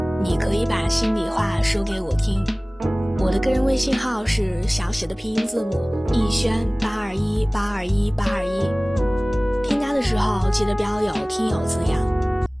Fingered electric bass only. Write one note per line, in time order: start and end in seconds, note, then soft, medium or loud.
0.00 0.27 E1 medium
0.30 0.98 F#1 loud
1.39 1.72 G#1 medium
2.11 2.44 G#1 loud
2.84 3.19 F#1 medium
3.19 3.87 E1 medium
4.27 5.31 G#1 medium
5.73 6.06 E1 medium
6.08 6.76 F#1 loud
7.17 7.50 G#1 medium
7.89 8.22 G#1 medium
8.61 8.97 F#1 medium
8.97 9.65 E1 medium
10.05 11.10 G#1 medium
11.51 11.84 E1 medium
11.86 12.46 F#1 loud